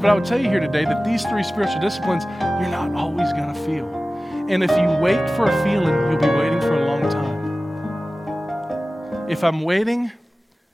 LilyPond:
<<
  \new Staff \with { instrumentName = "Felt piano" } { \time 3/4 \key aes \major \tempo 4 = 77 << { r2. | r2. | r2. | r4. aes''16 f''16 ees''8 c''8 | } \\ { c''8 ees''8 f''8 aes''8 g''8 aes''8 | g''4 f''4. r8 | ees''8 des''8 c''8 bes'8 des''8 bes'8 | aes'2 r4 | } >> }
  \new Staff \with { instrumentName = "Felt piano" } { \clef bass \time 3/4 \key aes \major <f,, f,>8 c8 aes8 f'8 c'8 aes8 | <f,, f,>8 d8 d'8 bes'8 f'8 d'8 | <ees,, ees,>8 c8 <ees,, ees,>8 bes,8 ees8 bes8 | <aes,, aes,>8 ees8 aes8 ees'8 c'8 aes8 | }
>>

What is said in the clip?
But I would tell you here today that these three spiritual disciplines, you're not always going to feel. And if you wait for a feeling, you'll be waiting for a long time if I'm waiting